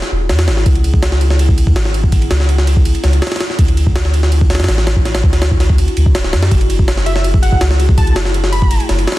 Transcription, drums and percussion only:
0.02 snare medium
0.29 snare loud
0.29 ride medium
0.39 snare loud
0.39 ride medium
0.48 snare loud
0.48 ride medium
0.57 snare soft
0.66 kick loud
0.66 ride medium
0.75 ride soft
0.84 ride medium
0.94 kick medium
1.03 snare loud
1.03 ride medium
1.12 snare soft
1.21 ride medium
1.30 snare medium
1.39 ride medium
1.49 kick loud
1.58 ride medium
1.67 kick medium
1.76 snare loud
1.76 ride medium
1.85 snare medium
1.94 ride medium
2.03 kick medium
2.12 kick loud
2.12 ride medium
2.22 ride soft
2.31 snare loud
2.31 ride medium
2.40 snare soft
2.49 ride medium
2.58 snare soft
2.67 ride medium
2.77 kick medium
2.85 ride medium
2.95 ride soft
3.04 snare soft
3.04 ride medium
3.13 ride soft
3.22 snare medium
3.22 ride medium
3.27 snare medium
3.27 ride medium
3.32 snare medium
3.32 ride medium
3.36 snare medium
3.36 ride medium
3.40 snare loud
3.40 ride medium
3.50 snare soft
3.59 kick loud
3.59 ride medium
3.68 ride soft
3.77 ride medium
3.86 kick loud
3.96 snare loud
3.96 ride medium
4.05 snare soft
4.14 ride medium
4.23 snare medium
4.32 ride medium
4.41 kick loud
4.50 snare medium
4.50 ride medium
4.55 snare medium
4.55 ride medium
4.60 snare medium
4.60 ride medium
4.64 snare medium
4.64 ride medium
4.69 snare loud
4.69 ride medium
4.78 snare medium
4.87 snare loud
4.87 ride medium
4.96 kick medium
5.05 snare soft
5.05 ride medium
5.15 snare loud
5.15 ride medium
5.23 kick medium
5.33 snare soft
5.33 ride medium
5.42 snare loud
5.42 ride medium
5.51 kick medium
5.60 snare soft
5.60 ride medium
5.69 kick loud
5.78 ride medium
5.88 ride soft
5.97 ride medium
6.06 kick medium
6.15 snare loud
6.15 ride medium
6.24 snare soft
6.33 snare loud
6.33 ride medium
6.43 snare loud
6.43 ride medium
6.51 kick loud
6.51 ride medium
6.61 ride soft
6.70 ride medium
6.79 kick medium
6.88 snare loud
6.88 ride medium
6.97 snare soft
7.06 ride medium
7.16 snare medium
7.24 ride medium
7.34 kick loud
7.43 ride medium
7.52 kick medium
7.61 snare loud
7.61 ride medium
7.71 snare medium
7.80 ride medium
7.89 kick medium
7.98 kick loud
7.98 ride medium
8.07 ride soft
8.16 snare loud
8.16 ride medium
8.25 snare soft
8.34 ride medium
8.44 snare medium
8.53 ride medium
8.62 kick medium
8.71 ride medium
8.80 ride soft
8.89 snare medium
8.89 ride medium
8.99 ride soft
9.07 snare medium
9.07 ride medium
9.12 snare medium
9.12 ride medium

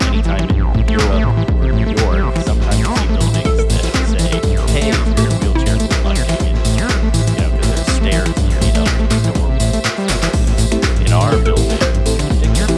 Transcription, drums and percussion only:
0.01 kick loud
0.01 clap loud
0.39 finger snap medium
0.50 kick loud
0.75 kick medium
0.88 finger snap medium
0.99 kick loud
0.99 clap loud
1.48 kick loud
1.98 kick loud
1.98 clap loud
2.36 finger snap medium
2.47 kick loud
2.47 closed hi-hat soft
2.47 closed hi-hat medium
2.47 tambourine soft
2.60 snare soft
2.71 closed hi-hat medium
2.71 open hi-hat loud
2.71 tambourine medium
2.85 finger snap medium
2.85 closed hi-hat medium
2.85 tambourine soft
2.95 kick loud
2.95 snare loud
2.95 clap loud
2.95 closed hi-hat medium
2.95 tambourine soft
3.21 closed hi-hat medium
3.21 open hi-hat medium
3.21 tambourine medium
3.34 closed hi-hat medium
3.34 tambourine soft
3.45 kick loud
3.45 closed hi-hat soft
3.45 closed hi-hat medium
3.45 tambourine soft
3.70 open hi-hat medium
3.70 tambourine medium
3.83 snare medium
3.83 closed hi-hat medium
3.83 tambourine medium
3.94 kick loud
3.94 snare loud
3.94 clap loud
3.94 closed hi-hat soft
3.94 tambourine soft
4.18 closed hi-hat medium
4.18 open hi-hat loud
4.18 tambourine medium
4.32 finger snap medium
4.32 closed hi-hat medium
4.32 tambourine soft
4.43 kick loud
4.43 closed hi-hat medium
4.43 closed hi-hat soft
4.43 tambourine soft
4.57 snare soft
4.57 open hi-hat medium
4.67 closed hi-hat medium
4.67 open hi-hat loud
4.67 tambourine medium
4.81 finger snap medium
4.81 closed hi-hat medium
4.81 closed hi-hat soft
4.81 tambourine soft
4.93 kick loud
4.93 snare loud
4.93 clap loud
4.93 closed hi-hat medium
4.93 tambourine soft
5.17 closed hi-hat medium
5.17 open hi-hat loud
5.17 tambourine medium
5.30 closed hi-hat medium
5.30 tambourine soft
5.41 kick loud
5.41 closed hi-hat medium
5.41 closed hi-hat soft
5.41 tambourine soft
5.66 closed hi-hat medium
5.66 open hi-hat medium
5.66 tambourine medium
5.80 closed hi-hat medium
5.80 tambourine soft
5.90 kick loud
5.90 snare loud
5.90 clap loud
5.90 closed hi-hat medium
5.90 tambourine soft
6.04 snare soft
6.15 closed hi-hat medium
6.15 open hi-hat medium
6.15 tambourine medium
6.28 finger snap medium
6.28 snare medium
6.28 closed hi-hat medium
6.28 tambourine soft
6.40 kick loud
6.40 closed hi-hat medium
6.40 tambourine soft
6.54 snare soft
6.65 closed hi-hat medium
6.65 open hi-hat loud
6.65 tambourine medium
6.78 finger snap medium
6.78 closed hi-hat medium
6.78 tambourine soft
6.89 kick loud
6.89 snare loud
6.89 clap loud
6.89 closed hi-hat medium
6.89 tambourine soft
7.14 closed hi-hat medium
7.14 open hi-hat loud
7.14 tambourine medium
7.27 closed hi-hat medium
7.27 tambourine soft
7.38 kick loud
7.38 closed hi-hat medium
7.38 tambourine soft
7.62 snare loud
7.62 closed hi-hat medium
7.62 open hi-hat medium
7.62 tambourine medium
7.77 closed hi-hat medium
7.77 tambourine soft
7.87 kick loud
7.87 clap loud
7.87 closed hi-hat medium
7.87 tambourine soft
8.12 closed hi-hat medium
8.12 open hi-hat medium
8.12 tambourine medium
8.26 finger snap medium
8.26 closed hi-hat medium
8.26 tambourine soft
8.37 kick loud
8.37 closed hi-hat medium
8.37 tambourine soft
8.50 snare soft
8.50 open hi-hat medium
8.61 kick medium
8.61 closed hi-hat medium
8.61 open hi-hat loud
8.61 tambourine medium
8.75 finger snap medium
8.75 closed hi-hat medium
8.75 closed hi-hat soft
8.75 tambourine soft
8.86 kick loud
8.86 snare loud
8.86 clap loud
8.86 closed hi-hat medium
8.86 tambourine soft
9.10 clap medium
9.10 closed hi-hat medium
9.10 open hi-hat loud
9.10 tambourine medium
9.24 closed hi-hat medium
9.24 tambourine medium
9.35 kick loud
9.35 closed hi-hat medium
9.35 tambourine soft
9.59 closed hi-hat medium
9.59 open hi-hat loud
9.59 tambourine medium
9.73 closed hi-hat medium
9.73 tambourine soft
9.84 snare loud
9.84 clap loud
9.84 closed hi-hat medium
9.84 tambourine soft
10.08 snare medium
10.08 clap medium
10.08 closed hi-hat medium
10.08 open hi-hat medium
10.08 tambourine medium
10.22 snare medium
10.22 clap medium
10.22 closed hi-hat medium
10.22 tambourine medium
10.33 kick loud
10.33 closed hi-hat medium
10.33 crash loud
10.33 tambourine soft
10.47 snare soft
10.47 closed hi-hat medium
10.57 closed hi-hat medium
10.57 open hi-hat loud
10.57 tambourine medium
10.72 finger snap medium
10.72 closed hi-hat medium
10.72 tambourine soft
10.83 kick loud
10.83 snare loud
10.83 clap loud
10.83 closed hi-hat medium
10.83 tambourine soft
10.96 closed hi-hat soft
11.07 closed hi-hat medium
11.07 open hi-hat loud
11.07 tambourine medium
11.21 closed hi-hat medium
11.21 tambourine medium
11.32 kick loud
11.32 closed hi-hat medium
11.32 tambourine soft
11.46 closed hi-hat soft
11.57 open hi-hat loud
11.57 open hi-hat medium
11.57 tambourine loud
11.69 snare medium
11.69 closed hi-hat medium
11.69 tambourine medium
11.81 kick loud
11.81 snare loud
11.81 clap loud
11.81 closed hi-hat medium
11.81 tambourine soft
11.95 closed hi-hat medium
12.06 closed hi-hat medium
12.06 open hi-hat loud
12.06 tambourine medium
12.19 finger snap medium
12.19 closed hi-hat medium
12.19 tambourine medium
12.30 kick loud
12.30 closed hi-hat medium
12.30 tambourine soft
12.44 snare soft
12.44 closed hi-hat medium
12.55 closed hi-hat medium
12.55 open hi-hat loud
12.55 tambourine loud
12.68 finger snap medium
12.68 closed hi-hat soft
12.68 closed hi-hat medium
12.68 tambourine medium

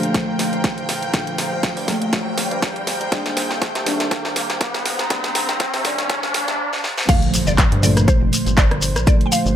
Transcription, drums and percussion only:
0.03 closed hi-hat soft
0.14 kick loud
0.14 snare medium
0.14 closed hi-hat medium
0.39 snare medium
0.39 open hi-hat loud
0.53 closed hi-hat soft
0.64 kick loud
0.64 snare medium
0.64 closed hi-hat medium
0.78 closed hi-hat soft
0.89 snare medium
0.89 open hi-hat loud
1.02 closed hi-hat soft
1.14 kick loud
1.14 snare medium
1.14 closed hi-hat medium
1.27 closed hi-hat soft
1.38 snare medium
1.38 open hi-hat loud
1.63 kick loud
1.63 snare medium
1.63 closed hi-hat medium
1.77 open hi-hat medium
1.88 kick medium
1.88 snare medium
1.88 open hi-hat loud
2.02 closed hi-hat soft
2.13 kick loud
2.13 snare medium
2.13 closed hi-hat medium
2.38 snare medium
2.38 open hi-hat loud
2.51 closed hi-hat soft
2.62 kick loud
2.62 snare medium
2.62 closed hi-hat medium
2.76 closed hi-hat soft
2.87 snare medium
2.87 open hi-hat loud
3.01 closed hi-hat soft
3.12 kick loud
3.12 snare medium
3.12 closed hi-hat medium
3.26 snare medium
3.26 closed hi-hat soft
3.37 snare medium
3.37 open hi-hat loud
3.50 snare medium
3.62 kick loud
3.62 snare loud
3.62 closed hi-hat medium
3.75 snare medium
3.75 closed hi-hat medium
3.86 snare loud
3.86 open hi-hat loud
4.00 snare medium
4.00 closed hi-hat soft
4.11 kick loud
4.11 snare loud
4.11 closed hi-hat medium
4.25 snare medium
4.36 snare loud
4.36 open hi-hat loud
4.50 snare medium
4.50 closed hi-hat soft
4.61 kick loud
4.61 snare loud
4.61 closed hi-hat medium
4.74 snare medium
4.74 closed hi-hat soft
4.86 snare medium
4.86 open hi-hat loud
4.99 snare medium
4.99 closed hi-hat soft
5.10 kick loud
5.10 snare loud
5.10 closed hi-hat medium
5.24 snare medium
5.24 closed hi-hat soft
5.35 snare loud
5.35 open hi-hat loud
5.49 snare medium
5.49 closed hi-hat soft
5.60 kick loud
5.60 snare loud
5.60 closed hi-hat medium
5.74 snare medium
5.74 open hi-hat medium
5.85 kick medium
5.85 snare loud
5.85 open hi-hat loud
5.98 snare medium
5.98 closed hi-hat medium
6.10 kick loud
6.10 snare loud
6.10 closed hi-hat medium
6.23 snare medium
6.34 snare loud
6.34 open hi-hat loud
6.48 snare medium
6.48 closed hi-hat soft
6.73 snare medium
6.84 snare medium
6.98 snare medium
7.09 kick loud
7.09 closed hi-hat medium
7.09 crash loud
7.09 shekere soft
7.22 closed hi-hat soft
7.34 open hi-hat loud
7.34 shekere medium
7.47 shekere medium
7.58 kick loud
7.58 clap loud
7.58 closed hi-hat medium
7.58 shekere soft
7.72 closed hi-hat medium
7.83 open hi-hat loud
7.83 shekere medium
7.97 cross-stick medium
7.97 closed hi-hat medium
7.97 shekere soft
8.08 kick loud
8.08 closed hi-hat medium
8.08 shekere soft
8.33 open hi-hat loud
8.33 shekere medium
8.46 closed hi-hat soft
8.46 shekere medium
8.57 kick loud
8.57 clap loud
8.57 closed hi-hat medium
8.57 shekere soft
8.71 cross-stick medium
8.71 closed hi-hat soft
8.82 open hi-hat loud
8.82 shekere medium
8.96 cross-stick medium
8.96 closed hi-hat soft
8.96 shekere soft
9.07 kick loud
9.07 closed hi-hat medium
9.07 shekere soft
9.21 closed hi-hat soft
9.32 open hi-hat loud
9.32 shekere loud
9.46 shekere medium

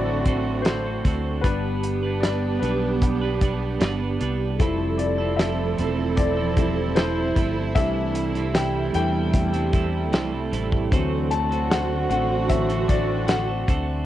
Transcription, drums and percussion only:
0.25 kick medium
0.25 closed hi-hat medium
0.65 snare loud
0.65 closed hi-hat medium
1.05 kick medium
1.05 closed hi-hat medium
1.44 kick medium
1.44 closed hi-hat medium
1.83 closed hi-hat medium
2.23 snare medium
2.23 closed hi-hat medium
2.63 closed hi-hat soft
3.02 kick medium
3.02 closed hi-hat medium
3.41 kick medium
3.41 closed hi-hat medium
3.81 snare loud
3.81 closed hi-hat medium
4.21 closed hi-hat medium
4.60 kick medium
4.60 closed hi-hat medium
4.99 closed hi-hat medium
5.39 snare medium
5.39 closed hi-hat medium
5.78 closed hi-hat medium
6.17 kick medium
6.17 closed hi-hat medium
6.57 kick medium
6.57 closed hi-hat medium
6.96 snare loud
6.96 closed hi-hat medium
7.36 kick medium
7.36 closed hi-hat medium
7.76 kick loud
7.76 closed hi-hat medium
8.15 closed hi-hat medium
8.35 closed hi-hat soft
8.55 snare medium
8.55 closed hi-hat medium
8.94 closed hi-hat medium
9.33 kick medium
9.33 closed hi-hat medium
9.54 closed hi-hat soft
9.73 kick medium
9.73 closed hi-hat medium
10.13 snare loud
10.13 closed hi-hat medium
10.53 closed hi-hat medium
10.72 kick medium
10.92 kick loud
10.92 closed hi-hat medium
11.31 closed hi-hat medium
11.52 closed hi-hat soft
11.71 snare medium
11.71 closed hi-hat medium
12.10 closed hi-hat medium
12.49 kick medium
12.49 closed hi-hat medium
12.70 closed hi-hat soft
12.89 kick medium
12.89 closed hi-hat medium
13.28 snare loud
13.28 closed hi-hat medium
13.68 kick medium
13.68 closed hi-hat medium

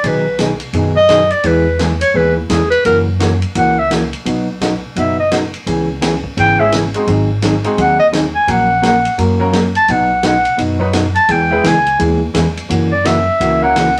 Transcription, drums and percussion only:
0.04 kick soft
0.04 ride medium
0.38 kick soft
0.38 snare medium
0.38 hi-hat pedal medium
0.38 ride medium
0.60 ride soft
0.73 kick soft
0.73 ride medium
1.09 kick soft
1.09 snare medium
1.09 hi-hat pedal medium
1.09 ride medium
1.30 ride soft
1.44 kick soft
1.44 ride medium
1.79 kick soft
1.79 snare medium
1.79 hi-hat pedal medium
1.79 ride medium
2.01 ride medium
2.14 kick soft
2.50 kick soft
2.50 snare medium
2.50 hi-hat pedal medium
2.50 ride medium
2.72 ride soft
2.85 kick soft
2.85 ride medium
3.20 kick soft
3.20 snare medium
3.20 hi-hat pedal medium
3.20 ride medium
3.42 ride soft
3.55 kick soft
3.55 ride medium
3.91 kick soft
3.91 snare medium
3.91 hi-hat pedal medium
3.91 ride medium
4.13 ride soft
4.26 kick soft
4.26 ride medium
4.61 kick soft
4.61 snare medium
4.61 hi-hat pedal medium
4.61 ride medium
4.96 kick soft
4.96 ride medium
5.31 kick soft
5.31 snare medium
5.31 hi-hat pedal medium
5.31 ride medium
5.54 ride soft
5.66 kick soft
5.66 ride medium
6.02 kick soft
6.02 snare medium
6.02 hi-hat pedal medium
6.02 ride medium
6.24 kick soft
6.37 kick soft
6.37 ride medium
6.72 kick soft
6.72 snare medium
6.72 hi-hat pedal medium
6.72 ride medium
6.94 ride soft
7.07 kick soft
7.07 ride medium
7.42 kick soft
7.42 snare medium
7.42 hi-hat pedal medium
7.42 ride medium
7.64 ride soft
7.78 kick soft
7.78 ride medium
8.13 kick soft
8.13 snare medium
8.13 hi-hat pedal medium
8.13 ride medium
8.48 kick soft
8.48 ride medium
8.83 kick soft
8.83 snare medium
8.83 hi-hat pedal medium
8.83 ride medium
9.05 ride medium
9.18 kick soft
9.18 ride medium
9.53 kick soft
9.53 snare medium
9.53 hi-hat pedal medium
9.53 ride medium
9.75 ride medium
9.88 kick soft
9.88 ride medium
10.23 kick soft
10.23 snare medium
10.23 hi-hat pedal medium
10.23 ride medium
10.45 ride soft
10.58 kick soft
10.58 ride medium
10.93 kick soft
10.93 snare medium
10.93 hi-hat pedal medium
10.93 ride medium
11.15 ride soft
11.29 kick soft
11.29 ride medium
11.64 kick soft
11.64 snare medium
11.64 hi-hat pedal medium
11.64 ride medium
11.87 ride soft
12.00 kick soft
12.00 ride medium
12.35 kick soft
12.35 snare medium
12.35 hi-hat pedal medium
12.35 ride medium
12.57 ride medium
12.70 kick soft
12.70 ride medium
13.05 kick soft
13.05 snare medium
13.05 hi-hat pedal medium
13.05 ride medium
13.40 kick soft
13.40 ride medium
13.76 kick soft
13.76 snare medium
13.76 hi-hat pedal medium
13.76 ride medium

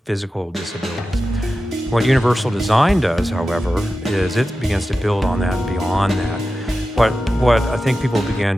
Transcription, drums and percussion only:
0.55 snare medium
0.83 snare medium
0.98 mid tom medium
1.13 kick medium
1.13 closed hi-hat medium
1.42 closed hi-hat medium
1.71 closed hi-hat medium
2.00 snare loud
2.00 closed hi-hat medium
2.30 closed hi-hat medium
2.60 closed hi-hat medium
2.89 kick medium
2.89 closed hi-hat medium
3.18 kick loud
3.18 closed hi-hat medium
3.48 closed hi-hat medium
3.77 closed hi-hat medium
4.05 snare loud
4.05 closed hi-hat medium
4.35 closed hi-hat medium
4.64 closed hi-hat medium
4.93 kick medium
4.93 closed hi-hat medium
5.22 kick medium
5.22 closed hi-hat medium
5.51 closed hi-hat medium
5.80 closed hi-hat medium
6.09 snare loud
6.09 closed hi-hat medium
6.39 closed hi-hat medium
6.69 closed hi-hat medium
6.98 kick medium
6.98 closed hi-hat medium
7.27 kick loud
7.27 closed hi-hat medium
7.57 closed hi-hat medium
7.86 closed hi-hat medium
8.15 snare loud
8.15 closed hi-hat medium

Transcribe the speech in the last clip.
physical disabilities. What universal design does, however, is it begins to build on that and beyond that. What, what I think people began